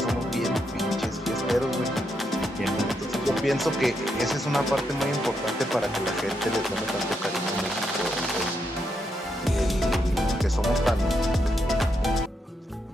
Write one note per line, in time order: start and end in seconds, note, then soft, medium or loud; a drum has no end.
0.00 1.93 C3 medium
0.00 1.93 G3 medium
0.00 1.93 E4 medium
0.00 5.68 C5 medium
0.00 riser medium
0.09 0.41 G3 medium
0.09 0.26 G3 medium
0.09 0.41 C4 medium
0.09 0.26 C4 medium
0.09 0.26 E4 medium
0.09 0.42 E4 medium
0.09 0.42 G4 medium
0.09 0.26 C5 medium
0.09 0.26 E5 medium
0.09 kick loud
0.09 clap medium
0.09 closed hi-hat medium
0.09 shaker medium
0.21 closed hi-hat soft
0.21 shaker soft
0.33 open hi-hat loud
0.44 0.88 G3 medium
0.44 0.62 G3 medium
0.44 0.88 C4 medium
0.44 0.62 C4 medium
0.44 0.62 E4 medium
0.44 0.88 E4 medium
0.44 0.89 G4 medium
0.44 0.62 C5 medium
0.44 0.62 E5 loud
0.44 closed hi-hat soft
0.44 shaker medium
0.56 kick loud
0.56 clap medium
0.56 closed hi-hat medium
0.56 shaker medium
0.68 closed hi-hat soft
0.68 shaker soft
0.79 0.97 G3 medium
0.79 0.97 C4 medium
0.79 0.97 E4 medium
0.79 0.97 C5 medium
0.79 0.97 G5 loud
0.79 open hi-hat loud
0.90 0.97 G3 medium
0.90 0.97 C4 medium
0.90 0.98 E4 medium
0.90 0.98 C5 medium
0.90 closed hi-hat soft
0.90 shaker medium
1.03 kick loud
1.03 clap medium
1.03 closed hi-hat medium
1.03 shaker medium
1.15 closed hi-hat soft
1.15 shaker soft
1.26 1.58 G3 medium
1.26 1.59 G3 medium
1.26 1.59 C4 medium
1.26 1.59 E4 medium
1.26 1.59 G4 medium
1.26 1.59 C5 medium
1.26 1.59 D5 loud
1.26 open hi-hat loud
1.38 closed hi-hat soft
1.38 shaker medium
1.50 kick loud
1.50 clap medium
1.50 closed hi-hat medium
1.50 shaker medium
1.61 1.71 G3 medium
1.61 1.94 G3 medium
1.61 1.71 C4 medium
1.61 1.94 C4 medium
1.61 1.94 E4 medium
1.61 1.72 E4 medium
1.61 1.72 G4 loud
1.61 1.94 C5 medium
1.61 1.94 E5 medium
1.61 closed hi-hat soft
1.61 shaker soft
1.73 open hi-hat loud
1.85 shaker medium
1.96 5.68 A2 medium
1.96 5.68 E3 medium
1.96 2.14 G3 medium
1.96 2.29 A3 medium
1.96 2.29 C4 medium
1.96 2.14 C4 medium
1.96 2.14 E4 medium
1.96 2.29 E4 medium
1.96 8.49 G4 medium
1.96 2.29 G4 medium
1.96 2.14 A4 medium
1.96 2.14 E5 medium
1.96 kick loud
1.96 clap medium
1.96 closed hi-hat medium
1.96 shaker medium
2.08 closed hi-hat soft
2.08 shaker soft
2.20 clap medium
2.20 open hi-hat loud
2.31 2.49 G3 medium
2.31 2.76 A3 medium
2.31 2.76 C4 medium
2.31 2.49 C4 medium
2.31 2.49 E4 medium
2.31 2.76 E4 medium
2.31 2.76 G4 medium
2.31 2.49 A4 medium
2.31 2.49 E5 loud
2.31 closed hi-hat soft
2.31 shaker medium
2.44 kick loud
2.44 clap medium
2.44 closed hi-hat medium
2.44 shaker medium
2.55 closed hi-hat soft
2.55 shaker soft
2.67 2.84 G3 medium
2.67 2.84 C4 medium
2.67 2.84 E4 medium
2.67 2.84 A4 medium
2.67 2.84 G5 loud
2.67 clap medium
2.67 open hi-hat loud
2.78 2.85 A3 medium
2.78 2.85 C4 medium
2.78 2.85 E4 medium
2.78 2.85 B4 medium
2.78 closed hi-hat soft
2.78 shaker medium
2.90 kick loud
2.90 clap medium
2.90 closed hi-hat medium
2.90 shaker medium
3.02 closed hi-hat soft
3.02 shaker soft
3.13 3.46 G3 medium
3.13 3.46 A3 medium
3.13 3.46 C4 medium
3.13 3.46 E4 medium
3.13 3.46 G4 medium
3.13 3.46 A4 medium
3.13 3.46 D5 loud
3.13 clap medium
3.13 open hi-hat loud
3.26 closed hi-hat soft
3.26 shaker medium
3.37 kick loud
3.37 clap medium
3.37 closed hi-hat medium
3.37 shaker medium
3.48 3.81 G3 medium
3.48 3.59 A3 loud
3.48 3.59 C4 medium
3.48 3.81 C4 medium
3.48 3.81 E4 medium
3.48 3.59 E4 medium
3.48 3.59 G4 loud
3.48 3.81 A4 medium
3.48 3.81 E5 medium
3.48 closed hi-hat soft
3.48 shaker soft
3.61 clap medium
3.61 open hi-hat loud
3.73 shaker medium
3.84 4.01 G3 medium
3.84 4.16 A3 medium
3.84 4.16 C4 medium
3.84 4.01 C4 medium
3.84 4.01 E4 medium
3.84 4.17 E4 medium
3.84 4.17 G4 medium
3.84 4.01 A4 medium
3.84 4.01 E5 medium
3.84 kick loud
3.84 clap medium
3.84 closed hi-hat medium
3.84 shaker medium
3.96 closed hi-hat soft
3.96 shaker soft
4.08 clap medium
4.08 open hi-hat loud
4.19 4.37 G3 loud
4.19 4.63 A3 medium
4.19 4.63 C4 medium
4.19 4.37 C4 medium
4.19 4.37 E4 medium
4.19 4.64 E4 medium
4.19 4.64 G4 medium
4.19 4.37 A4 medium
4.19 4.37 E5 loud
4.19 closed hi-hat soft
4.19 shaker medium
4.31 kick loud
4.31 clap medium
4.31 closed hi-hat loud
4.31 shaker medium
4.43 closed hi-hat soft
4.43 shaker soft
4.54 4.72 G3 medium
4.54 4.72 C4 medium
4.54 4.72 E4 medium
4.54 4.72 A4 medium
4.54 4.72 G5 loud
4.54 clap medium
4.54 open hi-hat loud
4.66 4.72 A3 medium
4.66 4.72 C4 medium
4.66 4.73 E4 medium
4.66 4.73 B4 medium
4.66 closed hi-hat soft
4.66 shaker medium
4.78 kick loud
4.78 clap medium
4.78 closed hi-hat medium
4.78 shaker medium
4.90 closed hi-hat soft
4.90 shaker soft
5.01 5.34 G3 medium
5.01 5.33 A3 medium
5.01 5.34 C4 medium
5.01 5.34 E4 medium
5.01 5.34 G4 medium
5.01 5.34 A4 medium
5.01 5.34 D5 loud
5.01 clap medium
5.01 open hi-hat loud
5.13 closed hi-hat soft
5.13 shaker medium
5.25 kick loud
5.25 clap medium
5.25 closed hi-hat medium
5.25 shaker medium
5.36 5.69 G3 medium
5.36 5.46 A3 loud
5.36 5.46 C4 medium
5.36 5.69 C4 medium
5.36 5.69 E4 medium
5.36 5.47 E4 medium
5.36 5.47 G4 loud
5.36 5.69 A4 medium
5.36 5.69 E5 medium
5.36 closed hi-hat soft
5.36 shaker soft
5.48 clap medium
5.48 open hi-hat loud
5.60 shaker medium
5.71 8.50 F2 medium
5.71 8.50 F3 medium
5.71 5.89 G3 medium
5.71 6.04 A3 medium
5.71 6.04 C4 medium
5.71 5.89 C4 medium
5.71 5.89 F4 medium
5.71 6.04 F4 medium
5.71 6.04 G4 medium
5.71 8.50 A4 medium
5.71 5.89 A4 medium
5.71 5.89 F5 medium
5.71 kick loud
5.71 clap medium
5.71 closed hi-hat loud
5.71 shaker medium
5.83 clap medium
5.83 closed hi-hat soft
5.83 shaker soft
5.95 clap medium
5.95 open hi-hat loud
6.06 6.24 G3 loud
6.06 6.50 A3 medium
6.06 6.51 C4 medium
6.06 6.24 C4 medium
6.06 6.24 F4 medium
6.06 6.51 F4 medium
6.06 6.51 G4 medium
6.06 6.24 A4 medium
6.06 6.24 F5 loud
6.06 clap medium
6.06 closed hi-hat soft
6.06 shaker medium
6.18 kick loud
6.18 clap loud
6.18 closed hi-hat medium
6.18 shaker medium
6.30 clap medium
6.30 closed hi-hat soft
6.30 shaker soft
6.42 6.59 G3 medium
6.42 6.59 C4 medium
6.42 6.59 F4 medium
6.42 6.59 A4 medium
6.42 6.59 G5 loud
6.42 clap medium
6.42 open hi-hat loud
6.53 6.60 A3 medium
6.53 6.60 C4 medium
6.53 6.60 F4 medium
6.53 6.60 C5 medium
6.53 clap medium
6.53 closed hi-hat soft
6.53 shaker medium
6.65 kick loud
6.65 clap loud
6.65 closed hi-hat loud
6.65 shaker medium
6.77 clap medium
6.77 closed hi-hat soft
6.77 shaker soft
6.88 7.21 G3 medium
6.88 7.21 A3 medium
6.88 7.21 C4 medium
6.88 7.21 F4 medium
6.88 7.21 G4 medium
6.88 7.21 A4 medium
6.88 7.21 D5 loud
6.88 clap loud
6.88 open hi-hat loud
7.00 clap medium
7.00 closed hi-hat soft
7.00 shaker medium
7.12 kick loud
7.12 clap loud
7.12 closed hi-hat loud
7.12 shaker medium
7.23 7.56 G3 medium
7.23 7.34 A3 loud
7.23 7.34 C4 medium
7.23 7.56 C4 medium
7.23 7.56 F4 medium
7.23 7.34 F4 medium
7.23 7.34 G4 loud
7.23 7.56 A4 medium
7.23 7.56 F5 medium
7.23 clap medium
7.23 closed hi-hat soft
7.23 shaker soft
7.36 clap loud
7.36 open hi-hat loud
7.47 clap medium
7.47 shaker medium
7.58 7.76 G3 medium
7.58 7.91 A3 medium
7.58 7.91 C4 medium
7.58 7.76 C4 medium
7.58 7.76 F4 medium
7.58 7.92 F4 medium
7.58 7.92 G4 medium
7.58 7.76 A4 medium
7.58 7.76 F5 medium
7.58 kick loud
7.58 clap loud
7.58 closed hi-hat loud
7.58 shaker medium
7.65 clap medium
7.71 clap medium
7.71 closed hi-hat soft
7.71 shaker soft
7.77 clap medium
7.83 clap loud
7.83 open hi-hat loud
7.88 clap medium
7.94 8.11 G3 loud
7.94 8.38 A3 medium
7.94 8.38 C4 medium
7.94 8.11 C4 medium
7.94 8.11 F4 medium
7.94 8.38 F4 medium
7.94 8.39 G4 medium
7.94 8.11 A4 medium
7.94 8.11 F5 loud
7.94 clap medium
7.94 closed hi-hat soft
7.94 shaker medium
8.00 clap medium
8.06 kick loud
8.06 clap loud
8.06 closed hi-hat loud
8.06 shaker medium
8.12 clap medium
8.18 clap medium
8.18 closed hi-hat soft
8.18 shaker soft
8.24 clap medium
8.29 8.47 G3 medium
8.29 8.47 C4 medium
8.29 8.47 F4 medium
8.29 8.47 A4 medium
8.29 8.47 G5 loud
8.29 clap loud
8.29 open hi-hat loud
8.35 clap medium
8.40 8.47 A3 medium
8.40 8.47 C4 medium
8.40 8.48 F4 medium
8.40 8.48 C5 medium
8.40 clap loud
8.40 closed hi-hat soft
8.40 shaker medium
8.47 clap medium
8.53 swell medium
8.76 9.09 G3 medium
8.76 9.09 C4 medium
8.76 9.09 F4 medium
8.76 9.09 A4 medium
8.76 9.09 D5 loud
9.12 9.44 G3 medium
9.12 9.44 C4 medium
9.12 9.44 F4 medium
9.12 9.44 A4 medium
9.12 9.44 F5 medium
9.47 9.80 E1 loud
9.47 12.26 E3 medium
9.47 9.64 A3 medium
9.47 9.64 B3 medium
9.47 12.26 E4 medium
9.47 9.64 E4 medium
9.47 12.26 A4 medium
9.47 12.26 B4 medium
9.47 9.64 B4 medium
9.47 9.64 E5 medium
9.47 kick loud
9.47 closed hi-hat medium
9.47 crash loud
9.47 ride medium
9.47 impact medium
9.47 shaker medium
9.58 cross-stick medium
9.58 closed hi-hat soft
9.58 shaker soft
9.70 open hi-hat loud
9.82 10.15 E1 medium
9.82 9.99 A3 loud
9.82 9.99 B3 medium
9.82 9.99 E4 medium
9.82 9.99 B4 medium
9.82 9.99 E5 loud
9.82 closed hi-hat medium
9.82 shaker medium
9.93 kick loud
9.93 clap loud
9.93 closed hi-hat medium
9.93 ride medium
9.93 shaker medium
10.05 closed hi-hat soft
10.05 shaker soft
10.17 10.32 E1 medium
10.17 10.34 A3 medium
10.17 10.34 B3 medium
10.17 10.34 E4 medium
10.17 10.34 B4 medium
10.17 10.34 G5 loud
10.17 open hi-hat loud
10.29 closed hi-hat medium
10.29 shaker medium
10.40 kick loud
10.40 closed hi-hat medium
10.40 ride medium
10.40 shaker medium
10.52 closed hi-hat soft
10.52 shaker soft
10.64 10.97 E1 loud
10.64 10.96 A3 medium
10.64 10.96 B3 medium
10.64 10.96 E4 medium
10.64 10.96 B4 medium
10.64 10.96 D5 medium
10.64 10.96 D5 loud
10.64 open hi-hat loud
10.76 cross-stick medium
10.76 closed hi-hat medium
10.76 shaker medium
10.87 kick loud
10.87 clap loud
10.87 closed hi-hat medium
10.87 ride medium
10.87 shaker medium
10.99 11.32 E1 loud
10.99 11.31 A3 medium
10.99 11.31 B3 medium
10.99 11.31 E4 medium
10.99 11.31 B4 medium
10.99 11.31 E5 loud
10.99 11.31 E5 medium
10.99 closed hi-hat soft
10.99 shaker soft
11.11 open hi-hat loud
11.22 closed hi-hat medium
11.22 shaker medium
11.34 11.67 E1 loud
11.34 11.51 A3 medium
11.34 11.51 B3 medium
11.34 11.51 E4 medium
11.34 11.51 B4 medium
11.34 11.51 E5 medium
11.34 kick loud
11.34 closed hi-hat medium
11.34 ride medium
11.34 shaker medium
11.46 cross-stick medium
11.46 closed hi-hat soft
11.46 shaker soft
11.58 open hi-hat loud
11.69 12.02 E1 loud
11.69 11.87 A3 loud
11.69 11.87 B3 medium
11.69 11.87 E4 medium
11.69 11.87 B4 medium
11.69 11.86 E5 loud
11.69 11.87 E5 loud
11.69 closed hi-hat medium
11.69 shaker medium
11.81 kick loud
11.81 clap loud
11.81 closed hi-hat medium
11.81 ride medium
11.81 shaker medium
11.93 closed hi-hat soft
11.93 shaker soft
12.04 12.19 E1 loud
12.04 12.22 A3 loud
12.04 12.22 B3 medium
12.04 12.22 E4 medium
12.04 12.22 B4 medium
12.04 12.22 G5 loud
12.04 open hi-hat loud
12.16 closed hi-hat medium
12.16 shaker medium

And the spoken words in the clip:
somos bien pinches fiesteros, güey. Cierto. Entonces yo pienso que esa es una parte muy importante para que la gente le tome tanto cariño a México, el que somos tan